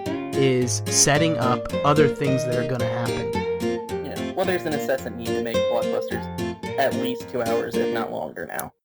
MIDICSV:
0, 0, Header, 1, 3, 480
1, 0, Start_track
1, 0, Key_signature, -2, "major"
1, 0, Tempo, 548948
1, 47, Time_signature, 2, 2, 24, 8
1, 7686, End_track
2, 0, Start_track
2, 0, Title_t, "Nylon-string guitar"
2, 0, Program_c, 0, 24
2, 52, Note_on_c, 0, 65, 83
2, 739, Note_off_c, 0, 65, 0
2, 1018, Note_on_c, 0, 74, 107
2, 1460, Note_off_c, 0, 74, 0
2, 1513, Note_on_c, 0, 72, 87
2, 1731, Note_on_c, 0, 70, 96
2, 1749, Note_off_c, 0, 72, 0
2, 1975, Note_off_c, 0, 70, 0
2, 1985, Note_on_c, 0, 75, 103
2, 2421, Note_off_c, 0, 75, 0
2, 2443, Note_on_c, 0, 72, 95
2, 2685, Note_off_c, 0, 72, 0
2, 2689, Note_on_c, 0, 70, 97
2, 2907, Note_off_c, 0, 70, 0
2, 2927, Note_on_c, 0, 70, 107
2, 3286, Note_off_c, 0, 70, 0
2, 3286, Note_on_c, 0, 69, 107
2, 3414, Note_on_c, 0, 67, 77
2, 3416, Note_off_c, 0, 69, 0
2, 3887, Note_off_c, 0, 67, 0
2, 3891, Note_on_c, 0, 65, 84
2, 4574, Note_off_c, 0, 65, 0
2, 4845, Note_on_c, 0, 72, 113
2, 5336, Note_off_c, 0, 72, 0
2, 5339, Note_on_c, 0, 69, 74
2, 5794, Note_off_c, 0, 69, 0
2, 5798, Note_on_c, 0, 70, 88
2, 6488, Note_off_c, 0, 70, 0
2, 6761, Note_on_c, 0, 70, 72
2, 6989, Note_off_c, 0, 70, 0
2, 7686, End_track
3, 0, Start_track
3, 0, Title_t, "Steel-string acoustic guitar"
3, 0, Program_c, 1, 25
3, 50, Note_on_c, 1, 49, 80
3, 286, Note_on_c, 1, 56, 75
3, 293, Note_on_c, 1, 61, 65
3, 301, Note_on_c, 1, 65, 67
3, 395, Note_off_c, 1, 56, 0
3, 398, Note_off_c, 1, 61, 0
3, 402, Note_off_c, 1, 65, 0
3, 406, Note_off_c, 1, 49, 0
3, 539, Note_on_c, 1, 44, 69
3, 755, Note_on_c, 1, 56, 79
3, 760, Note_on_c, 1, 61, 73
3, 770, Note_on_c, 1, 65, 90
3, 871, Note_off_c, 1, 56, 0
3, 874, Note_off_c, 1, 61, 0
3, 879, Note_off_c, 1, 65, 0
3, 895, Note_off_c, 1, 44, 0
3, 1004, Note_on_c, 1, 46, 72
3, 1239, Note_on_c, 1, 58, 67
3, 1246, Note_on_c, 1, 62, 65
3, 1254, Note_on_c, 1, 65, 68
3, 1352, Note_off_c, 1, 58, 0
3, 1356, Note_off_c, 1, 62, 0
3, 1360, Note_off_c, 1, 65, 0
3, 1364, Note_off_c, 1, 46, 0
3, 1481, Note_on_c, 1, 41, 79
3, 1714, Note_on_c, 1, 58, 75
3, 1721, Note_on_c, 1, 62, 68
3, 1729, Note_on_c, 1, 65, 61
3, 1829, Note_off_c, 1, 58, 0
3, 1833, Note_off_c, 1, 62, 0
3, 1834, Note_off_c, 1, 65, 0
3, 1841, Note_off_c, 1, 41, 0
3, 1961, Note_on_c, 1, 51, 75
3, 2200, Note_on_c, 1, 58, 72
3, 2206, Note_on_c, 1, 63, 62
3, 2211, Note_on_c, 1, 67, 82
3, 2311, Note_off_c, 1, 58, 0
3, 2313, Note_off_c, 1, 63, 0
3, 2316, Note_off_c, 1, 67, 0
3, 2320, Note_off_c, 1, 51, 0
3, 2444, Note_on_c, 1, 46, 83
3, 2672, Note_on_c, 1, 58, 76
3, 2678, Note_on_c, 1, 63, 64
3, 2695, Note_on_c, 1, 67, 88
3, 2785, Note_off_c, 1, 58, 0
3, 2788, Note_off_c, 1, 63, 0
3, 2796, Note_off_c, 1, 67, 0
3, 2800, Note_off_c, 1, 46, 0
3, 2913, Note_on_c, 1, 41, 70
3, 3149, Note_on_c, 1, 58, 65
3, 3161, Note_on_c, 1, 60, 57
3, 3168, Note_on_c, 1, 65, 79
3, 3262, Note_off_c, 1, 58, 0
3, 3268, Note_off_c, 1, 60, 0
3, 3272, Note_off_c, 1, 65, 0
3, 3273, Note_off_c, 1, 41, 0
3, 3400, Note_on_c, 1, 41, 80
3, 3638, Note_on_c, 1, 57, 70
3, 3649, Note_on_c, 1, 60, 65
3, 3654, Note_on_c, 1, 65, 76
3, 3746, Note_off_c, 1, 57, 0
3, 3751, Note_off_c, 1, 60, 0
3, 3754, Note_off_c, 1, 65, 0
3, 3756, Note_off_c, 1, 41, 0
3, 3877, Note_on_c, 1, 46, 74
3, 4121, Note_on_c, 1, 58, 64
3, 4125, Note_on_c, 1, 62, 60
3, 4134, Note_on_c, 1, 65, 79
3, 4227, Note_off_c, 1, 62, 0
3, 4228, Note_off_c, 1, 58, 0
3, 4234, Note_off_c, 1, 65, 0
3, 4235, Note_off_c, 1, 46, 0
3, 4355, Note_on_c, 1, 41, 75
3, 4594, Note_on_c, 1, 58, 70
3, 4601, Note_on_c, 1, 62, 73
3, 4608, Note_on_c, 1, 65, 93
3, 4707, Note_off_c, 1, 58, 0
3, 4709, Note_off_c, 1, 62, 0
3, 4714, Note_off_c, 1, 65, 0
3, 4718, Note_off_c, 1, 41, 0
3, 4857, Note_on_c, 1, 41, 77
3, 5087, Note_on_c, 1, 58, 67
3, 5098, Note_on_c, 1, 60, 59
3, 5102, Note_on_c, 1, 65, 72
3, 5195, Note_off_c, 1, 58, 0
3, 5200, Note_off_c, 1, 60, 0
3, 5202, Note_off_c, 1, 65, 0
3, 5211, Note_off_c, 1, 41, 0
3, 5347, Note_on_c, 1, 41, 71
3, 5579, Note_on_c, 1, 57, 69
3, 5585, Note_on_c, 1, 60, 51
3, 5586, Note_on_c, 1, 65, 87
3, 5681, Note_off_c, 1, 57, 0
3, 5682, Note_off_c, 1, 60, 0
3, 5683, Note_off_c, 1, 65, 0
3, 5694, Note_off_c, 1, 41, 0
3, 5822, Note_on_c, 1, 46, 69
3, 6045, Note_on_c, 1, 58, 74
3, 6055, Note_on_c, 1, 62, 52
3, 6061, Note_on_c, 1, 65, 70
3, 6152, Note_off_c, 1, 58, 0
3, 6157, Note_off_c, 1, 62, 0
3, 6160, Note_off_c, 1, 65, 0
3, 6171, Note_off_c, 1, 46, 0
3, 6297, Note_on_c, 1, 41, 74
3, 6520, Note_on_c, 1, 58, 87
3, 6527, Note_on_c, 1, 62, 81
3, 6539, Note_on_c, 1, 65, 82
3, 6631, Note_off_c, 1, 58, 0
3, 6634, Note_off_c, 1, 62, 0
3, 6640, Note_off_c, 1, 65, 0
3, 6650, Note_off_c, 1, 41, 0
3, 6765, Note_on_c, 1, 65, 80
3, 6769, Note_on_c, 1, 58, 75
3, 6773, Note_on_c, 1, 62, 70
3, 6991, Note_off_c, 1, 65, 0
3, 6994, Note_off_c, 1, 58, 0
3, 6994, Note_off_c, 1, 62, 0
3, 7686, End_track
0, 0, End_of_file